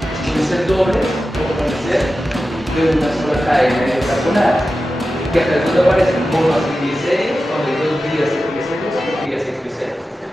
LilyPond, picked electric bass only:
\new Staff \with { instrumentName = "Picked electric bass" } { \clef bass \time 4/4 \key e \phrygian \tempo 4 = 181 e,,8 e,,8 b,,4 e,,8 c,8 d,4 | e,,8 e,,8 e,,8 e,,8 e,,8 e,,8 b,,8 e,,8 | e,,8 e,,8 b,,4 e,,8 gis,,8 fis,,4 | e,,8 e,,8 e,,4 e,,8 e,,8 e,,8 e,,8 |
e,,8 e,,8 e,,8 e,,8 e,,8 e,,8 e,,8 e,,8 | r1 | r1 | }